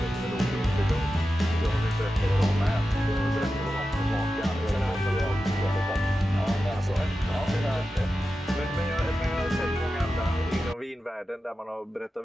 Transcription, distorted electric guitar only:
Already playing: B2 F#3 B3
0.39 B2 F#3 B3
0.66 G2 D3 G3
0.91 D3 A3 D4
1.16 E3 B3 E4
1.67 A2 E3 A3
2.17 G2 D3 G3
2.68 A2 E3 A3
2.93 A2 E3 A3
3.70 A2 E3 A3
4.71 G2 D3 G3
5.47 G2 D3
5.51 G3
6.96 D3 A3 D4
7.72 D3 A3 D4
8.99 E2 B2 E3
9.77 E2 B2 E3

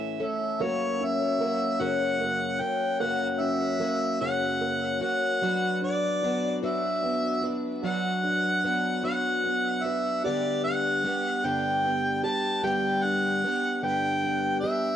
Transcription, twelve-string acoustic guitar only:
Already playing: A2 E3 A3 C#4 A4
0.20 A3 C#4 A4
0.59 F#2 C#3 F#3 A#3 C#4 F#4
1.39 F#3 A#3 C#4 F#4
1.80 F#2 C#3 F#3 A#3 C#4 F#4
2.60 F#3 A#3 C#4
3.01 F#2 C#3 F#3 A#3 C#4 F#4
3.79 F#3 A#3 C#4 F#4
4.21 F#2 C#3 F#3 A#3 C#4 F#4
5.01 F#3 A#3 C#4 F#4
5.42 F#3 B3 D4 F#4
6.23 F#3 B3 D4 F#4
6.63 F#3 B3 D4 F#4
7.42 B3 D4 F#4
7.83 F#3 B3 D4 F#4
8.64 F#3 B3 D4 F#4
9.03 F#3 B3 D4 F#4
9.84 B3 D4 F#4
10.25 G2 D3 G3 B3 D4 G4
11.04 G3 B3 D4 G4
11.44 G2 D3 G3 B3 D4 G4
12.24 G3 B3 D4 G4
12.63 G2 D3 G3 B3 D4 G4
13.43 G3 B3 D4 G4
13.83 G2 D3 G3 B3 D4 G4
14.64 G3 B3 D4 G4

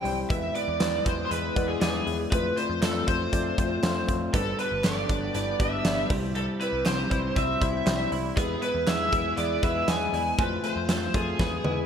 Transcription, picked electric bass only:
0.05 C2
0.30 E2
0.68 E2
0.81 E2
1.06 E2
1.31 E2
1.56 E2
1.81 E2
2.07 E2
2.32 F2
2.69 F2
2.82 F2
3.08 F2
3.33 F2
3.58 F2
3.83 F2
4.08 F2
4.34 G1
4.72 G1
4.85 G1
5.09 G1
5.35 G1
5.60 G1
5.85 G1
6.10 C2
6.73 C2
6.85 C2
7.11 C2
7.36 C2
7.61 C2
7.86 C2
8.12 C2
8.37 E2
8.75 E2
8.88 E2
9.12 E2
9.38 E2
9.63 E2
9.88 E2
10.13 E2
10.39 F2
10.76 F2
10.89 F2
11.14 F2
11.39 E2
11.65 E2

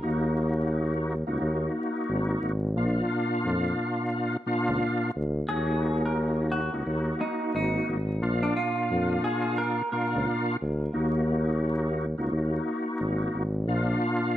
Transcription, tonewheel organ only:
0.02 A#3 D#4 F#4
1.27 A#3 D#4 F#4
1.40 A#3 D#4 F#4
2.76 A#2 A#3 D4 F4 F5
4.46 A#2 A#3 D4 F4 F5
5.48 A#3 D#4 F#4
6.72 A#3 D#4 F#4
6.85 A#3 D#4 F#4
8.22 A#2 A#3 D4 F4 F5
9.92 A#2 A#3 D4 F4 F5
10.93 A#3 D#4 F#4
12.18 A#3 D#4 F#4
12.31 A#3 D#4 F#4
13.67 A#2 A#3 D4 F4 F5

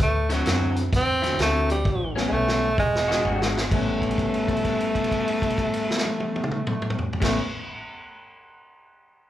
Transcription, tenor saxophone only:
0.03 A3
0.33 F#3
0.96 C4
1.42 A3
1.72 G3
2.28 G#3
2.33 A3
2.79 G#3
3.73 A3
7.23 A3

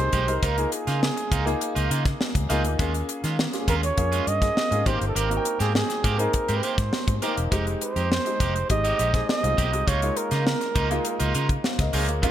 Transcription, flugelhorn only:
Already playing: C5
0.44 A#4
0.73 G#4
3.69 A#4
3.85 C#5
4.28 D#5
4.87 C5
5.08 A4
5.16 A#4
5.61 G#4
5.75 G#4
6.19 A#4
6.56 B4
6.63 C5
7.83 C5
8.71 D#5
9.30 D#5
9.88 C#5
10.18 A#4

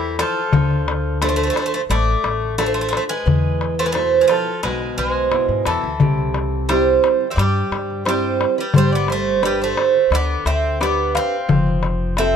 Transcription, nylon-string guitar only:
Already playing: E4 A4 C5
0.54 D3
1.22 D4 F4 A4
1.89 A3
2.58 D4 F4 A4
3.26 E3
3.95 B2 E4
4.63 B2
5.32 B2 E4
6.01 C3
6.69 C4 E4 G4
7.38 G3
8.06 C4 E4 G4
8.75 G3
9.42 D4 G4 D5
10.12 D3
10.80 D4 G4 B4
11.49 F3
12.18 C4 F4 A4

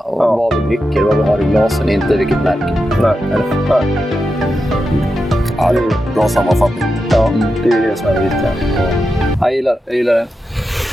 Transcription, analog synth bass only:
0.51 D2
0.81 D2
1.11 D2
1.41 D2
1.71 D2
2.01 C2
2.31 D2
2.61 F1
2.91 G1
3.21 G1
3.51 G1
3.81 G1
4.11 G1
4.41 F1
4.71 G1
5.01 G1
5.31 A#1
5.61 A#1
5.91 A#1
6.21 A#1
6.51 A#1
6.81 A1
7.11 A#1
7.41 G1

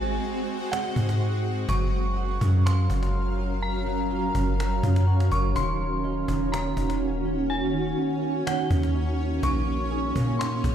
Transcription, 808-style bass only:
Already playing: G#1
0.96 G#2
1.69 F#1
2.41 F#2
2.90 F#1
4.35 F#1
4.83 F#2
5.32 F#1
5.56 D#1
6.28 D#1
6.77 D#1
8.70 D#2
9.43 A#1
10.16 A#2
10.64 A#1

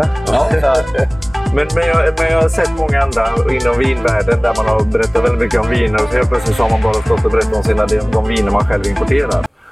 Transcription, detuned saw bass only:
0.15 A1
0.27 A1
0.39 A1
0.63 A1
0.75 A1
0.87 A1
1.11 A1
1.22 A1
1.34 A1
1.58 A1
1.70 A1
1.82 A1
2.06 A1
2.17 A1
2.30 A1
2.53 A1
2.65 A1
2.77 A1
3.01 D2
3.13 E1
3.25 E1
3.49 A1
3.60 A1
3.73 A1
3.96 A1
4.08 A1
4.20 A1
4.44 A1
4.56 A1
4.68 A1
4.92 A1
5.03 A1
5.15 A1
5.39 A1
5.51 A1
5.63 A1
5.87 A1
5.98 A1
6.11 A1
6.34 A1
6.46 A1
6.58 A1
6.82 A2
6.94 B1
7.06 D2
7.30 B1
7.41 B1
7.53 B1
7.77 A1
7.89 A1
8.01 A1
8.25 A1
8.36 A1
8.49 A1
8.72 A1
8.84 A1
8.96 A1
9.20 A1
9.32 A1

